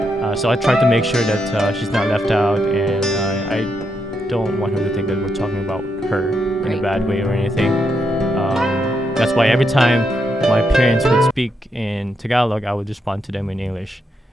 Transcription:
<<
  \new Staff \with { instrumentName = "Resonator guitar played with a steel bar" } { \time 12/8 \key e \minor \tempo 4. = 64 g''4 e''4. d''8 d''2 r4 | r1. | r4. c''4 d''4 c''4 d''8 c''8 b'8 | }
  \new Staff \with { instrumentName = "Steel-string acoustic guitar" } { \clef bass \time 12/8 \key e \minor << { g8 g'8 g8 b16 d'16 g8 d'4 g'8 g8 b16 d'16 g8 d'8 | r8 fis'8 g8 d'8 g8 d'4 fis'8 g2 | <e g c' e'>8 e'8 g8 c'8 g8 c'4 e'8 g2 | } \\ { e,4 r8 e4 r8 e,4 r8 e4 r8 | e,4 r8 e4 r8 e,4 r8 g,8 a,8 b,8 | c4 r8 e4 r8 c4 r8 e8 d8 c8 | } >> }
>>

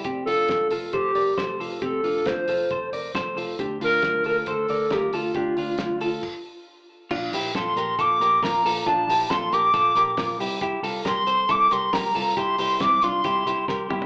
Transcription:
<<
  \new Staff \with { instrumentName = "Soft synth lead" } { \time 4/4 \key bes \lydian \tempo 4 = 137 r8 a'4 r8 g'4. r8 | a'8. a'16 c''4. r4. | r8 bes'4 bes'8 a'4 g'8 f'8~ | f'2. r4 |
r4 c'''4 d'''4 bes''4 | a''4 c'''8 d'''2 r8 | r4 c'''4 d'''8 c'''8 bes''4 | c'''4 d'''8 c'''2 r8 | }
  \new Staff \with { instrumentName = "Clean electric guitar" } { \time 4/4 \key bes \lydian <c' g'>8 <d' f'>4 <f' a'>8 <a' c''>8 <bes' d''>8 <a' c''>8 <f' a'>8 | <c' g'>8 <d' f'>4 <f' a'>8 <a' c''>8 <bes' d''>8 <a' c''>8 <f' a'>8 | <d' g'>8 <d' f'>4 <f' a'>8 <a' c''>8 <bes' d''>8 <f' bes'>8 <f' a'>8 | <d' g'>8 <d' f'>4 <f' a'>8 r2 |
<d' f'>8 <e' g'>8 <f' a'>8 <g' bes'>8 <f' a'>8 <g' bes'>8 <f' bes'>8 <f' a'>8 | <d' f'>8 <e' g'>8 <f' a'>8 <g' bes'>8 <f' a'>8 <g' bes'>8 <f' bes'>8 <e' g'>8 | <e' g'>8 <f' a'>8 <g' bes'>8 <a' c''>8 <e' a'>8 <g' bes'>8 <g' bes'>8 <f' a'>8 | <e' g'>8 <e' g'>8 <c' e'>8 <d' f'>8 <e' g'>8 <e' g'>8 <g' bes'>8 <e' g'>8 | }
  \new Staff \with { instrumentName = "Picked electric bass" } { \clef bass \time 4/4 \key bes \lydian f,,8 f,,8 f,,8 f,,8 f,,8 f,,8 f,,8 f,,8 | f,,8 f,,8 f,,8 f,,8 f,,8 f,,8 f,,8 f,,8 | d,8 d,8 d,8 d,8 d,8 d,8 d,8 d,8 | d,8 d,8 d,8 d,8 r2 |
bes,,8 bes,,8 bes,,8 bes,,8 bes,,8 bes,,8 bes,,8 bes,,8 | bes,,8 bes,,8 bes,,8 bes,,8 bes,,8 bes,,8 bes,,8 c,8~ | c,8 c,8 c,8 c,8 c,8 c,8 c,8 c,8 | c,8 c,8 c,8 c,8 c,8 c,8 c,8 c,8 | }
  \new DrumStaff \with { instrumentName = "Drums" } \drummode { \time 4/4 <hh bd>8 hho8 <hh bd sn>8 hho8 <hh bd>8 hho8 <hh bd sn>8 hho8 | <hh bd>8 hho8 <hh bd sn>8 hho8 <hh bd>8 hho8 <hh bd sn>8 hho8 | <hh bd>8 hho8 <hh bd sn>8 hho8 <hh bd>8 hho8 <hh bd sn>8 hho8 | <hh bd>8 hho8 <hh bd sn>8 hho8 <cymc bd>4 r4 |
<cymc bd>8 <hho hhp>8 <hho hhp bd sn>8 <hho hhp>8 <hho hhp bd>8 <hho hhp>8 <hho hhp bd sn>8 <hho hhp>8 | <hho hhp bd>8 <hho hhp>8 <hho hhp bd sn>8 <hho hhp>8 <hho hhp bd>8 <hho hhp>8 <hho hhp bd sn>8 <hho hhp>8 | <hho hhp bd>8 <hho hhp>8 <hho hhp bd sn>8 <hho hhp>8 <hho hhp bd>8 <hho hhp>8 <hho hhp bd sn>8 <hho hhp>8 | <hho hhp bd>8 <hho hhp>8 <hho hhp bd sn>8 <hho hhp>8 <hho hhp bd>8 <hho hhp>8 <bd sn>8 toml16 tomfh16 | }
>>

